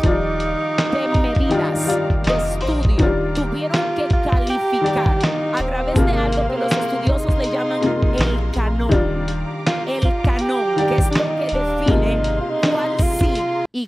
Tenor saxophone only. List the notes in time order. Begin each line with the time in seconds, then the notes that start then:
Already playing: D#4
3.76 F4
4.13 F4
4.50 G4
5.23 D#4
5.62 C4
5.98 A#3
6.49 C4
6.56 A#3
7.09 D#4
9.67 F4
10.05 F4
10.41 G4
11.11 D4
11.15 D#4
11.54 D4
11.90 D#4
12.41 F4
12.49 D#4
13.03 F4